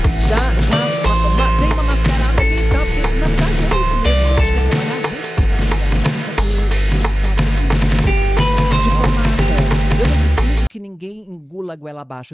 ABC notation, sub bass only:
X:1
M:4/4
L:1/8
Q:"Swing 16ths" 1/4=90
K:Ador
V:1 name="Sub bass" clef=bass
A,,,2 z A,,,4- A,,, | D,,,3 D,,, C,,2 z2 | G,,,2 z G,,,4- G,,, | G,,,3 G,,, G,,,2 D,, A,,, |]